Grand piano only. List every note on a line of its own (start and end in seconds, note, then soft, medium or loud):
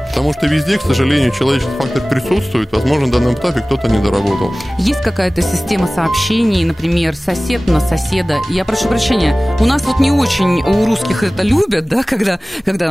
0.00 0.10 E5 medium
0.13 0.36 F5 medium
0.37 0.49 E5 medium
0.52 0.74 D5 medium
0.75 0.86 C5 medium
0.84 1.07 G3 medium
0.84 1.08 C4 soft
0.84 1.08 F4 medium
0.84 1.08 A4 medium
0.90 1.12 B4 medium
1.11 1.23 D5 medium
1.28 1.50 C5 medium
1.51 1.62 B4 medium
1.60 2.19 B2 medium
1.60 2.20 E4 medium
1.60 2.20 A4 medium
1.60 2.20 C5 medium
1.66 1.88 D5 medium
1.90 2.01 D#5 medium
2.04 2.37 E5 medium
2.23 2.35 G3 medium
2.23 2.36 C4 medium
2.23 2.36 F4 medium
2.23 2.36 A4 medium
2.74 3.11 A3 medium
2.74 3.12 D4 medium
2.74 3.12 G4 medium
2.74 3.13 B4 medium
3.13 3.71 A3 medium
3.13 3.71 D4 soft
3.13 3.71 G4 medium
3.13 3.72 B4 medium
3.13 3.39 D5 medium
3.40 3.51 E5 medium
3.55 3.77 F5 medium
3.78 3.90 E5 medium
3.88 4.11 G3 medium
3.88 4.12 C4 medium
3.88 4.12 F4 medium
3.88 4.12 A4 medium
3.92 4.15 G5 medium
4.17 4.28 A5 medium
4.25 4.49 F3 medium
4.25 4.49 B3 medium
4.25 4.49 E4 medium
4.25 4.50 G4 medium
4.31 4.53 B5 loud
4.54 4.65 A5 medium
4.69 4.91 G5 medium
4.91 4.98 D5 medium
5.40 5.63 A3 medium
5.40 5.63 D4 medium
5.40 5.64 G4 medium
5.40 5.64 B4 medium
5.45 5.67 F5 medium
5.68 5.79 G5 medium
5.78 6.84 A3 medium
5.78 6.85 D4 medium
5.78 6.85 G4 medium
5.78 6.85 B4 medium
5.82 6.05 A5 medium
6.06 6.17 C6 loud
7.30 7.53 F3 medium
7.30 7.53 B3 medium
7.30 7.54 E4 medium
7.30 7.54 G4 medium
7.68 7.91 G3 medium
7.68 7.91 C4 medium
7.68 7.91 F4 medium
7.68 7.91 C5 medium
7.72 7.95 F5 medium
7.94 8.06 G5 medium
8.10 8.33 A5 medium
8.33 8.40 C6 loud
8.71 8.80 A4 medium
8.71 8.83 D5 medium
8.71 8.83 F5 medium
8.71 8.83 A5 medium
8.80 9.18 G3 medium
8.80 9.19 C4 medium
8.80 8.84 F4 medium
8.80 9.20 A4 medium
8.85 9.08 F4 medium
8.85 9.08 C5 medium
8.85 9.08 D5 medium
8.85 9.08 F5 medium
9.09 9.21 G4 medium
9.09 9.21 C5 medium
9.09 9.21 D5 medium
9.09 9.21 G5 medium
9.20 10.26 G3 medium
9.20 10.27 C4 medium
9.20 9.47 F4 medium
9.20 9.23 A4 medium
9.24 9.47 A4 medium
9.24 9.47 D5 medium
9.24 9.46 F5 medium
9.24 9.47 A5 loud
9.48 9.82 F4 medium
9.48 9.83 C5 medium
9.48 9.83 D5 medium
9.48 9.82 F5 medium
9.85 9.97 C5 medium
9.85 9.97 G5 medium
9.85 9.97 A5 medium
9.85 9.97 C6 loud
10.01 10.24 A4 medium
10.01 10.23 D5 medium
10.01 10.24 F5 medium
10.01 10.24 A5 medium
10.24 10.36 B4 medium
10.24 10.35 B5 medium
10.39 10.61 C5 medium
10.39 10.61 G5 medium
10.39 10.61 A5 medium
10.39 10.61 C6 medium
10.64 10.98 A4 medium
10.64 10.98 D5 medium
10.64 10.98 F5 medium
10.64 10.98 A5 loud
10.99 11.10 B3 medium
10.99 11.10 E4 medium
10.99 11.10 A4 medium
10.99 11.11 C5 medium
11.52 11.62 G5 medium